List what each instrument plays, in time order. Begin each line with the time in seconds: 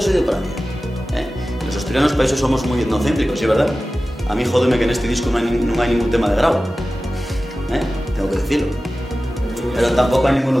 Already playing: analog synth pad D#4
0.05 analog synth bass B1, synth arpeggio sound D#3, analog synth pad F#3 B3, lead electric guitar B4, kick, closed hi-hat
0.19 closed hi-hat
0.31 analog synth bass F#1, closed hi-hat
0.44 closed hi-hat
0.57 analog synth bass B1, synth arpeggio sound F#3, snare, closed hi-hat
0.70 closed hi-hat
0.83 analog synth bass B1, synth arpeggio sound A#3, closed hi-hat
0.96 closed hi-hat
1.09 analog synth bass B1, synth arpeggio sound B3, lead electric guitar B4, kick, closed hi-hat
1.22 closed hi-hat
1.35 analog synth bass B1
1.48 analog synth bass B1, closed hi-hat
1.61 analog synth bass B1, synth arpeggio sound A#3, snare, closed hi-hat
1.74 closed hi-hat
1.86 analog synth bass B1, synth arpeggio sound F#3, lead electric guitar C#5, closed hi-hat
2.00 closed hi-hat
2.12 analog synth bass C#2, analog synth pad C#3 G#3 E4, synth arpeggio sound E3, kick, closed hi-hat
2.25 closed hi-hat
2.38 analog synth bass G#1, lead electric guitar B4, closed hi-hat
2.51 closed hi-hat
2.64 analog synth bass C#2, synth arpeggio sound G#3, snare, closed hi-hat
2.77 closed hi-hat
2.90 analog synth bass C#2, synth arpeggio sound B3, lead electric guitar G#4, closed hi-hat
3.03 closed hi-hat
3.16 analog synth bass C#2, synth arpeggio sound C#4, kick, closed hi-hat
3.29 snare, closed hi-hat
3.42 analog synth bass C#2
3.55 analog synth bass C#2, closed hi-hat
3.68 analog synth bass C#2, synth arpeggio sound B3, snare, closed hi-hat
3.80 closed hi-hat
3.93 analog synth bass C#2, synth arpeggio sound G#3, kick, closed hi-hat
4.06 closed hi-hat
4.19 analog synth bass F#1, synth arpeggio sound F3, analog synth pad F#3 C#4 F4 A#4, lead electric guitar A#4, kick, closed hi-hat
4.32 closed hi-hat
4.45 analog synth bass F#2, closed hi-hat
4.58 closed hi-hat
4.71 analog synth bass F#1, synth arpeggio sound F#3, snare, closed hi-hat
4.84 closed hi-hat
4.97 analog synth bass F#1, synth arpeggio sound A#3, closed hi-hat
5.10 closed hi-hat
5.23 analog synth bass F#1, synth arpeggio sound C#4, lead electric guitar A#4, kick, closed hi-hat
5.36 closed hi-hat
5.49 analog synth bass F#1
5.61 analog synth bass F#1, closed hi-hat
5.75 analog synth bass F#1, synth arpeggio sound A#3, snare, closed hi-hat
5.88 closed hi-hat
6.00 analog synth bass F#1, synth arpeggio sound F#3, lead electric guitar A#4, closed hi-hat
6.13 closed hi-hat
6.26 analog synth bass F#1, synth arpeggio sound D#3, analog synth pad F#3 C#4 D#4, kick, closed hi-hat
6.39 closed hi-hat
6.52 analog synth bass F#2, lead electric guitar A#4, closed hi-hat
6.65 closed hi-hat
6.78 analog synth bass F#1, synth arpeggio sound F#3, snare, closed hi-hat
6.91 closed hi-hat
7.04 analog synth bass F#1, synth arpeggio sound A#3, lead electric guitar A#4, closed hi-hat
7.17 closed hi-hat
7.30 analog synth bass F#1, synth arpeggio sound C#4, kick, closed hi-hat
7.43 snare, closed hi-hat
7.56 analog synth bass F#1
7.69 analog synth bass F#1, closed hi-hat
7.81 analog synth bass F#1, synth arpeggio sound A#3, snare, closed hi-hat
7.94 closed hi-hat
8.07 analog synth bass F#1, synth arpeggio sound F#3, kick, closed hi-hat
8.20 closed hi-hat
8.33 analog synth bass B1, synth arpeggio sound D#3, analog synth pad A#3 B3, lead electric guitar A#4, kick, closed hi-hat
8.46 closed hi-hat
8.59 analog synth bass F#1, closed hi-hat
8.72 closed hi-hat
8.85 analog synth bass B1, synth arpeggio sound F#3, snare, closed hi-hat
8.98 closed hi-hat
9.11 analog synth bass B1, synth arpeggio sound A#3, closed hi-hat
9.24 closed hi-hat
9.37 analog synth bass B1, synth arpeggio sound B3, lead electric guitar A#4, kick, closed hi-hat
9.50 closed hi-hat
9.63 analog synth bass B1
9.75 analog synth bass B1, closed hi-hat
9.88 analog synth bass B1, synth arpeggio sound A#3, snare, closed hi-hat
10.01 closed hi-hat
10.14 analog synth bass B1, synth arpeggio sound F#3, lead electric guitar F#4, closed hi-hat
10.27 closed hi-hat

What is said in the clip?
soy de Pravia. ¿Eh? Los asturianos para eso somos muy etnocéntricos, ¿sí verdad? A mí jódeme que en este disco no hay, no hay ningún tema de grau. ¿Eh? Tengo que decirlo. Pero tampoco hay ninguno